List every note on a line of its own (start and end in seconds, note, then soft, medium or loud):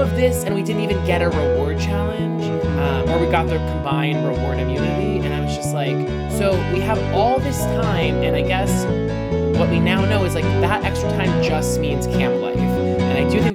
0.00 0.35 E2 medium
0.00 0.68 E3 medium
0.04 0.69 G#3 medium
0.04 0.71 B3 medium
0.04 0.68 G#4 medium
0.49 0.85 E3 medium
0.69 0.90 G#3 soft
0.69 0.92 B3 soft
0.69 0.91 G#4 soft
0.73 0.89 E3 soft
0.90 1.28 E2 medium
0.90 1.12 E3 medium
0.90 1.11 G#3 medium
0.90 1.10 B3 medium
0.90 1.08 G#4 medium
1.10 1.31 E3 soft
1.10 1.31 G#3 soft
1.10 1.31 B3 soft
1.10 1.32 G#4 medium
1.31 1.54 E2 medium
1.31 2.07 E2 medium
1.31 1.55 B2 medium
1.31 1.55 E3 medium
1.31 1.55 G#3 medium
1.31 1.55 B3 medium
1.31 1.53 G#4 medium
1.54 1.75 E3 soft
1.54 1.77 G#3 soft
1.54 1.77 B3 soft
1.54 1.77 G#4 soft
1.76 2.42 E3 medium
1.76 2.41 G#3 medium
1.76 2.40 B3 medium
1.76 2.38 G#4 medium
2.19 2.56 E3 medium
2.39 2.62 G#3 soft
2.39 2.63 B3 soft
2.39 2.62 G#4 medium
2.43 2.60 E3 soft
2.61 3.00 E2 medium
2.61 2.84 E3 medium
2.61 2.84 G#3 medium
2.61 2.84 B3 medium
2.61 2.83 G#4 medium
2.84 3.06 E3 soft
2.84 3.06 G#3 soft
2.84 3.05 B3 soft
2.84 3.06 G#4 medium
3.05 3.79 D#2 medium
3.05 3.28 D#3 medium
3.05 3.28 B3 medium
3.05 3.27 D#4 medium
3.09 3.24 F#4 medium
3.26 3.46 B3 soft
3.26 3.47 D#4 soft
3.26 3.48 F#4 medium
3.47 4.13 D#3 medium
3.47 4.13 B3 medium
3.47 4.13 D#4 medium
3.47 4.11 F#4 medium
3.91 4.29 D#3 medium
4.12 4.34 B3 soft
4.12 4.34 D#4 soft
4.12 4.34 F#4 medium
4.33 4.72 D#2 medium
4.33 4.56 D#3 medium
4.33 4.57 B3 medium
4.33 4.55 D#4 medium
4.33 4.53 F#4 medium
4.54 4.77 B3 soft
4.54 4.77 D#4 soft
4.54 4.77 F#4 medium
4.76 5.52 D2 medium
4.76 4.99 D3 medium
4.76 5.00 A3 medium
4.76 4.99 D4 medium
4.76 4.97 F#4 medium
4.99 5.20 A3 soft
4.99 5.21 D4 soft
4.99 5.21 F#4 medium
5.20 5.86 D3 medium
5.20 5.87 A3 medium
5.20 5.86 D4 medium
5.20 5.85 F#4 medium
5.65 6.02 D3 medium
5.86 6.06 A3 soft
5.86 6.07 D4 soft
5.86 6.08 F#4 soft
6.06 6.45 D2 medium
6.06 6.29 D3 medium
6.06 6.30 A3 medium
6.06 6.29 D4 medium
6.06 6.29 F#4 medium
6.30 6.52 A3 soft
6.30 6.52 D4 soft
6.30 6.52 F#4 medium
6.51 7.25 G1 medium
6.51 6.73 G2 medium
6.51 6.73 D3 medium
6.51 6.74 G3 medium
6.51 6.74 B3 medium
6.51 6.72 D4 medium
6.51 6.72 G4 medium
6.73 6.93 G3 soft
6.73 6.95 B3 soft
6.73 6.95 D4 medium
6.73 6.95 G4 medium
6.94 7.16 G2 medium
6.94 7.16 D3 medium
6.94 7.16 G3 medium
6.94 7.16 B3 medium
6.94 7.15 D4 medium
6.94 7.15 G4 medium
7.16 7.38 G3 soft
7.16 7.38 B3 soft
7.16 7.38 D4 medium
7.16 7.38 G4 soft
7.37 7.56 E1 medium
7.37 7.60 E3 medium
7.37 7.60 B3 medium
7.42 7.58 D#4 medium
7.42 7.57 G#4 medium
7.58 7.96 B1 medium
7.58 7.81 E3 soft
7.58 7.82 B3 soft
7.58 7.81 D#4 medium
7.58 7.80 G#4 medium
7.82 8.03 E2 medium
7.82 8.02 B2 medium
7.82 8.02 E3 medium
7.82 8.01 B3 medium
7.82 8.01 D#4 medium
7.82 8.01 G#4 medium
8.01 8.75 B1 medium
8.01 8.46 B2 soft
8.01 8.46 F#3 medium
8.01 8.45 B3 medium
8.01 8.45 C#4 medium
8.01 8.43 F#4 medium
8.44 8.67 B3 soft
8.44 8.67 C#4 soft
8.44 8.66 F#4 medium
8.66 8.88 B2 medium
8.66 8.88 F#3 medium
8.66 8.89 B3 medium
8.66 8.87 C#4 medium
8.66 8.86 F#4 loud
8.87 9.25 A1 medium
8.87 9.07 A3 soft
8.87 9.08 C#4 medium
8.87 9.09 A4 medium
9.08 9.31 E3 medium
9.08 9.31 A3 medium
9.08 9.31 C#4 medium
9.08 9.30 A4 medium
9.31 9.86 E2 medium
9.31 9.53 A3 soft
9.31 9.54 C#4 medium
9.31 9.53 A4 medium
9.54 9.97 A2 medium
9.54 9.97 E3 medium
9.54 9.97 A3 medium
9.54 9.97 C#4 loud
9.54 9.98 A4 medium
9.96 10.70 G1 medium
9.96 10.18 G2 medium
9.96 10.19 D3 medium
9.96 10.18 G3 medium
9.96 10.19 B3 medium
9.96 10.18 D4 loud
9.96 10.18 G4 medium
10.19 10.41 G3 soft
10.19 10.41 B3 medium
10.19 10.40 D4 soft
10.19 10.40 G4 medium
10.41 10.62 G2 medium
10.41 10.63 D3 medium
10.41 10.62 G3 medium
10.41 10.61 B3 medium
10.41 10.60 D4 medium
10.41 10.60 G4 medium
10.61 10.80 G3 soft
10.61 10.80 B3 soft
10.61 10.83 D4 soft
10.61 10.82 G4 medium
10.81 11.01 E1 loud
10.81 11.03 E3 medium
10.81 11.04 B3 medium
10.81 11.02 D#4 medium
10.81 11.03 G#4 medium
11.04 11.41 A1 medium
11.04 11.25 E3 soft
11.04 11.26 B3 medium
11.04 11.25 D#4 medium
11.04 11.25 G#4 medium
11.25 11.47 E2 medium
11.25 11.47 B2 medium
11.25 11.47 E3 loud
11.25 11.46 B3 loud
11.25 11.46 D#4 loud
11.25 11.46 G#4 medium
11.46 12.21 B1 loud
11.46 11.91 B2 medium
11.46 11.91 F#3 medium
11.46 11.90 B3 medium
11.46 11.90 C#4 medium
11.46 11.89 F#4 medium
11.91 12.13 B3 soft
11.91 12.12 C#4 medium
11.91 12.12 F#4 medium
12.13 12.34 B2 medium
12.13 12.34 F#3 medium
12.13 12.35 B3 medium
12.13 12.33 C#4 medium
12.13 12.32 F#4 medium
12.33 12.56 B3 soft
12.33 12.55 C#4 medium
12.33 12.55 F#4 medium
12.55 12.73 B1 loud
12.55 12.77 F#3 medium
12.55 12.78 B3 medium
12.55 12.77 C#4 medium
12.59 12.75 F#4 medium
12.76 12.95 F#2 medium
12.76 12.99 C#4 medium
12.76 12.98 F#4 medium
12.80 12.98 B3 soft
12.97 13.17 F#2 medium
12.97 13.39 B2 medium
12.97 13.41 F#3 medium
12.97 13.41 B3 loud
12.97 13.41 C#4 medium
12.97 13.42 F#4 loud
13.18 13.38 E2 medium
13.40 13.50 E2 loud
13.40 13.50 E2 medium
13.40 13.50 B2 medium
13.40 13.50 E3 medium
13.40 13.50 G#3 medium
13.40 13.50 B3 medium
13.40 13.50 G#4 loud